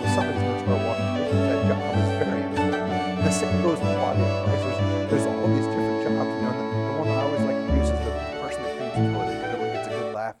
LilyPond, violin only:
\new Staff \with { instrumentName = "Violin" } { \time 4/4 \key d \major \tempo 4 = 95 a''16 g''16 fis''8 e''8. d''16 e''8. fis''16 g''16 g''16 r8 | a''16 g''16 fis''8 e''8. d''16 e''16 fis''16 e''8 d''16 e''16 d''8 | cis''2. e''16 d''16 cis''8 | d''8. e''16 fis''16 d''8 e''16 fis''8. g''16 fis''16 e''16 d''8 | }